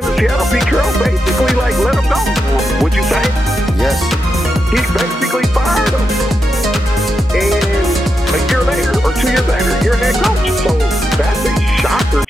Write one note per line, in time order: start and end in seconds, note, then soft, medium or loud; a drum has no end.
0.00 0.16 F3 medium
0.00 0.16 G#3 medium
0.00 1.90 C4 medium
0.00 0.20 G#4 medium
0.00 0.20 C5 loud
0.07 0.16 F1 medium
0.07 0.11 F4 medium
0.07 closed hi-hat soft
0.18 1.91 D#3 medium
0.18 1.91 G3 medium
0.18 0.25 D#4 medium
0.18 kick loud
0.18 closed hi-hat medium
0.29 0.38 C2 medium
0.29 0.36 G3 loud
0.29 0.47 C5 medium
0.29 0.46 F5 medium
0.29 0.47 F5 medium
0.29 closed hi-hat medium
0.40 0.49 C2 loud
0.40 0.47 G3 loud
0.40 open hi-hat loud
0.51 0.60 C2 medium
0.51 0.68 C5 medium
0.51 0.61 D#5 medium
0.51 0.68 F5 medium
0.51 closed hi-hat medium
0.62 0.69 G3 loud
0.62 kick loud
0.62 cross-stick medium
0.62 clap loud
0.62 closed hi-hat medium
0.73 0.82 C2 medium
0.73 0.77 G4 medium
0.73 0.90 C5 medium
0.73 0.90 D#5 medium
0.73 closed hi-hat medium
0.84 0.93 C2 loud
0.84 0.91 D#4 medium
0.84 open hi-hat medium
0.94 1.04 C2 loud
0.94 1.02 G3 loud
0.94 1.84 C5 medium
0.94 1.84 D#5 medium
0.94 1.84 D#5 loud
0.94 closed hi-hat medium
1.05 1.13 G3 loud
1.05 kick loud
1.05 closed hi-hat medium
1.16 1.26 C2 medium
1.16 1.27 D#5 medium
1.16 closed hi-hat medium
1.27 1.37 C2 loud
1.27 1.35 G3 loud
1.27 clap medium
1.27 open hi-hat loud
1.38 1.47 C2 medium
1.38 1.43 G4 medium
1.38 closed hi-hat medium
1.49 1.57 D#4 medium
1.49 kick loud
1.49 clap loud
1.49 closed hi-hat medium
1.60 1.69 C2 medium
1.60 1.68 G3 loud
1.60 closed hi-hat medium
1.71 1.80 G1 loud
1.71 1.79 G3 loud
1.71 open hi-hat medium
1.82 1.91 C2 medium
1.82 1.92 D#5 medium
1.82 closed hi-hat medium
1.93 3.67 C3 medium
1.93 3.66 G#3 medium
1.93 2.00 G#3 loud
1.93 7.15 A#3 medium
1.93 2.20 G5 medium
1.93 2.20 A#5 loud
1.93 kick loud
1.93 closed hi-hat medium
2.04 2.13 G#1 medium
2.04 2.08 D#4 medium
2.04 closed hi-hat medium
2.15 2.24 G#1 loud
2.15 2.22 C4 medium
2.15 open hi-hat loud
2.26 2.35 G#1 medium
2.26 2.33 G#3 loud
2.26 2.52 G5 medium
2.26 2.52 A#5 medium
2.26 2.52 A#5 loud
2.26 closed hi-hat medium
2.37 2.44 G#3 loud
2.37 kick loud
2.37 cross-stick medium
2.37 clap loud
2.37 closed hi-hat medium
2.48 2.57 G#1 medium
2.48 2.58 A#4 medium
2.48 closed hi-hat medium
2.59 2.68 G#1 loud
2.59 2.66 G#3 loud
2.59 2.85 C5 medium
2.59 2.85 G#5 loud
2.59 open hi-hat medium
2.70 2.79 G#1 medium
2.70 2.74 D#4 medium
2.70 cross-stick medium
2.70 closed hi-hat medium
2.81 2.88 C4 medium
2.81 kick loud
2.81 closed hi-hat medium
2.92 3.01 G#1 medium
2.92 2.99 G#3 loud
2.92 3.09 C5 medium
2.92 3.09 G#5 medium
2.92 closed hi-hat medium
3.03 3.12 G#1 loud
3.03 3.10 G#3 loud
3.03 open hi-hat loud
3.13 3.23 G#1 medium
3.13 3.24 A#4 medium
3.13 3.31 G5 medium
3.13 3.31 A#5 medium
3.13 closed hi-hat medium
3.24 3.32 G#3 loud
3.24 kick loud
3.24 clap loud
3.24 closed hi-hat medium
3.35 3.45 G#1 medium
3.35 3.40 D#4 medium
3.35 3.71 D#5 medium
3.35 3.71 G5 loud
3.35 closed hi-hat medium
3.46 3.55 G#2 loud
3.46 3.54 C4 medium
3.46 open hi-hat medium
3.57 3.66 G#1 medium
3.57 3.65 G#3 loud
3.57 closed hi-hat medium
3.68 5.42 D#3 medium
3.68 5.42 F3 medium
3.68 3.76 F3 loud
3.68 kick loud
3.68 closed hi-hat medium
3.79 3.88 D#2 medium
3.79 3.90 D#5 medium
3.79 3.97 G5 medium
3.79 3.97 A#5 medium
3.79 closed hi-hat medium
3.90 3.99 D#2 loud
3.90 3.98 F3 loud
3.90 open hi-hat loud
4.01 4.10 D#2 medium
4.01 4.06 F4 medium
4.01 4.19 A#5 medium
4.01 4.19 C#6 medium
4.12 4.19 D#4 medium
4.12 kick loud
4.12 cross-stick medium
4.12 clap loud
4.12 closed hi-hat medium
4.23 4.32 D#2 medium
4.23 4.30 F3 loud
4.23 4.41 C6 medium
4.23 4.41 D#6 medium
4.23 closed hi-hat medium
4.34 4.43 D#2 loud
4.34 4.41 F3 loud
4.34 open hi-hat medium
4.45 4.54 D#2 medium
4.45 4.55 D#5 medium
4.45 5.35 C#6 medium
4.45 5.35 F6 loud
4.45 cross-stick medium
4.45 closed hi-hat medium
4.56 4.63 F3 loud
4.56 kick loud
4.56 closed hi-hat medium
4.67 4.76 D#2 medium
4.67 4.71 F4 medium
4.67 closed hi-hat medium
4.78 4.87 D#2 loud
4.78 4.85 D#4 medium
4.78 kick medium
4.78 clap medium
4.78 open hi-hat loud
4.89 4.98 D#2 medium
4.89 4.96 F3 loud
4.89 closed hi-hat medium
5.00 5.07 F3 loud
5.00 clap loud
5.00 closed hi-hat medium
5.11 5.21 D#5 medium
5.11 closed hi-hat medium
5.21 5.29 F3 loud
5.21 open hi-hat medium
5.32 5.37 F4 medium
5.32 closed hi-hat medium
5.43 7.17 C3 medium
5.43 5.51 G#3 loud
5.43 7.17 G#3 medium
5.43 5.70 C5 medium
5.43 5.70 D#5 loud
5.43 kick loud
5.43 closed hi-hat medium
5.43 maracas medium
5.54 5.63 G#1 medium
5.54 5.65 A#4 medium
5.54 closed hi-hat medium
5.54 maracas soft
5.65 5.74 G#1 loud
5.65 5.73 G#3 loud
5.65 open hi-hat loud
5.76 5.85 G#1 medium
5.76 5.81 D#4 medium
5.76 6.03 C5 medium
5.76 6.03 D#5 loud
5.76 6.03 D#5 medium
5.76 closed hi-hat medium
5.76 maracas medium
5.87 5.95 C4 medium
5.87 kick loud
5.87 cross-stick medium
5.87 clap loud
5.87 closed hi-hat medium
5.87 maracas medium
5.98 6.07 G#1 medium
5.98 6.06 G#3 loud
5.98 closed hi-hat medium
5.98 maracas soft
6.09 6.18 G#1 loud
6.09 6.17 G#3 loud
6.09 6.36 G#4 medium
6.09 6.36 C5 loud
6.09 6.36 C5 medium
6.09 open hi-hat medium
6.20 6.29 G#1 medium
6.20 6.30 A#4 medium
6.20 cross-stick medium
6.20 closed hi-hat medium
6.20 maracas medium
6.31 6.38 G#3 loud
6.31 kick loud
6.31 closed hi-hat medium
6.31 maracas medium
6.42 6.51 G#1 medium
6.42 6.46 D#4 medium
6.42 6.60 A#4 medium
6.42 6.60 C#5 medium
6.42 closed hi-hat medium
6.42 maracas soft
6.53 6.62 G#1 loud
6.53 6.60 C4 medium
6.53 open hi-hat loud
6.63 6.73 G#1 medium
6.63 6.71 G#3 loud
6.63 6.82 C5 medium
6.63 6.82 D#5 medium
6.63 6.82 D#5 loud
6.63 closed hi-hat medium
6.63 maracas medium
6.75 6.82 G#3 loud
6.75 kick loud
6.75 clap loud
6.75 closed hi-hat medium
6.75 maracas medium
6.86 6.95 G#1 medium
6.86 7.21 G#4 medium
6.86 6.96 A#4 medium
6.86 7.21 C5 loud
6.86 7.21 C5 medium
6.86 closed hi-hat medium
6.86 maracas soft
6.97 7.06 G#2 loud
6.97 7.04 G#3 loud
6.97 open hi-hat medium
7.07 7.17 G#1 medium
7.07 7.12 D#4 medium
7.07 closed hi-hat medium
7.07 maracas medium
7.19 8.92 C#3 medium
7.19 8.92 C#4 medium
7.19 7.26 C#4 medium
7.19 8.92 D#4 medium
7.19 8.92 F4 medium
7.19 8.92 G#4 medium
7.19 kick loud
7.19 closed hi-hat medium
7.19 maracas medium
7.29 7.39 C#2 medium
7.29 7.37 F3 loud
7.29 7.47 C5 medium
7.29 7.47 D#5 medium
7.29 closed hi-hat medium
7.29 maracas soft
7.40 7.50 C#2 loud
7.40 7.48 F3 loud
7.40 open hi-hat loud
7.51 7.61 C#2 medium
7.51 7.62 G#4 medium
7.51 7.69 C5 medium
7.51 7.69 D#5 medium
7.51 closed hi-hat medium
7.51 maracas medium
7.62 7.70 F3 loud
7.62 kick loud
7.62 cross-stick medium
7.62 clap loud
7.62 closed hi-hat medium
7.62 maracas medium
7.73 7.83 C#2 medium
7.73 7.78 D#4 medium
7.73 7.91 F4 medium
7.73 7.91 C#5 medium
7.73 closed hi-hat medium
7.73 maracas soft
7.84 7.93 C#2 loud
7.84 7.92 C#4 medium
7.84 open hi-hat medium
7.95 8.04 C#2 medium
7.95 8.03 F3 loud
7.95 8.85 F4 medium
7.95 8.85 C#5 medium
7.95 8.85 C#5 loud
7.95 closed hi-hat medium
7.95 maracas medium
8.06 8.14 F3 loud
8.06 kick loud
8.06 closed hi-hat medium
8.06 maracas medium
8.17 8.26 C#2 medium
8.17 8.28 G#4 medium
8.17 closed hi-hat medium
8.17 maracas soft
8.28 8.37 C#2 loud
8.28 8.36 F3 loud
8.28 clap medium
8.28 open hi-hat loud
8.39 8.48 C#2 medium
8.39 8.43 D#4 medium
8.39 closed hi-hat medium
8.39 maracas medium
8.50 8.57 C#4 medium
8.50 kick loud
8.50 clap loud
8.50 closed hi-hat medium
8.50 maracas medium
8.61 8.70 C#2 medium
8.61 8.68 F3 loud
8.61 closed hi-hat medium
8.61 maracas soft
8.72 8.81 G#1 loud
8.72 8.79 F3 loud
8.72 open hi-hat medium
8.83 8.92 C#2 medium
8.83 8.93 G#4 medium
8.83 closed hi-hat medium
8.83 maracas medium
8.94 9.01 F#3 loud
8.94 10.67 G#3 medium
8.94 12.25 A#3 medium
8.94 10.67 F#4 medium
8.94 9.20 A#4 medium
8.94 9.20 F#5 loud
8.94 kick loud
8.94 closed hi-hat medium
8.94 maracas medium
9.05 9.14 F#1 medium
9.05 9.09 C#4 medium
9.05 closed hi-hat medium
9.05 maracas soft
9.16 9.25 F#1 loud
9.16 9.23 A#3 medium
9.16 open hi-hat loud
9.27 9.36 F#1 medium
9.27 9.34 F#3 loud
9.27 9.53 A#4 medium
9.27 9.53 F#5 medium
9.27 9.53 F#5 loud
9.27 closed hi-hat medium
9.27 maracas medium
9.38 9.45 F#3 loud
9.38 kick loud
9.38 cross-stick medium
9.38 clap loud
9.38 closed hi-hat medium
9.38 maracas medium
9.48 9.58 F#1 medium
9.48 9.59 G#4 medium
9.48 closed hi-hat medium
9.48 maracas soft
9.59 9.69 F#1 loud
9.59 9.67 F#3 loud
9.59 9.86 C#5 medium
9.59 9.86 F5 loud
9.59 open hi-hat loud
9.70 9.80 F#1 medium
9.70 9.75 C#4 medium
9.70 cross-stick medium
9.70 maracas medium
9.81 9.89 A#3 medium
9.81 kick loud
9.81 closed hi-hat medium
9.81 maracas medium
9.92 10.01 F#1 medium
9.92 10.00 F#3 loud
9.92 10.10 C#5 medium
9.92 10.10 F5 medium
9.92 closed hi-hat medium
9.92 maracas soft
10.03 10.12 F#1 loud
10.03 10.11 F#3 loud
10.03 open hi-hat loud
10.14 10.23 F#1 medium
10.14 10.25 G#4 medium
10.14 10.32 A#4 medium
10.14 10.32 F#5 loud
10.14 10.32 F#5 medium
10.14 maracas medium
10.25 10.33 F#3 loud
10.25 kick loud
10.25 clap loud
10.25 closed hi-hat medium
10.25 maracas medium
10.36 10.45 F#1 medium
10.36 10.41 C#4 medium
10.36 10.72 F#4 medium
10.36 10.72 D#5 loud
10.36 10.72 D#5 medium
10.36 closed hi-hat medium
10.36 maracas soft
10.47 10.56 F#2 loud
10.47 10.54 A#3 medium
10.47 open hi-hat medium
10.57 10.67 F#1 medium
10.57 10.65 F#3 loud
10.57 closed hi-hat medium
10.57 maracas medium
10.69 12.25 G#3 medium
10.69 10.76 G#3 loud
10.69 12.25 C4 medium
10.69 kick loud
10.69 closed hi-hat medium
10.69 maracas medium
10.80 10.89 G#1 medium
10.80 10.98 G#4 medium
10.80 10.90 A#4 medium
10.80 10.98 F5 medium
10.80 closed hi-hat soft
10.80 maracas soft
10.91 11.00 G#1 loud
10.91 10.98 G#3 loud
10.91 open hi-hat loud
11.02 11.11 G#1 medium
11.02 11.06 D#4 medium
11.02 11.19 D#5 medium
11.02 11.20 G5 medium
11.02 closed hi-hat medium
11.02 maracas medium
11.12 11.20 C4 medium
11.12 kick loud
11.12 cross-stick medium
11.12 clap loud
11.12 closed hi-hat medium
11.12 maracas medium
11.23 11.33 G#1 medium
11.23 11.31 G#3 loud
11.23 11.41 C5 medium
11.23 11.41 G#5 medium
11.23 closed hi-hat medium
11.23 maracas soft
11.35 11.44 G#1 loud
11.35 11.42 G#3 loud
11.35 open hi-hat loud
11.45 11.55 G#1 medium
11.45 11.56 A#4 medium
11.45 12.25 G#5 medium
11.45 12.25 C6 loud
11.45 12.25 C6 medium
11.45 closed hi-hat medium
11.45 maracas medium
11.56 11.64 G#3 loud
11.56 kick loud
11.56 closed hi-hat medium
11.56 maracas medium
11.67 11.77 G#1 medium
11.67 11.72 D#4 medium
11.67 closed hi-hat medium
11.67 maracas soft
11.78 11.88 G#1 loud
11.78 11.86 C4 medium
11.78 kick medium
11.78 clap medium
11.78 open hi-hat loud
11.89 11.98 G#1 medium
11.89 11.97 G#3 loud
11.89 closed hi-hat soft
11.89 maracas medium
12.00 12.08 G#3 loud
12.00 kick loud
12.00 clap loud
12.00 closed hi-hat medium
12.00 maracas medium
12.11 12.20 G#1 medium
12.11 12.22 A#4 medium
12.11 closed hi-hat soft
12.11 maracas soft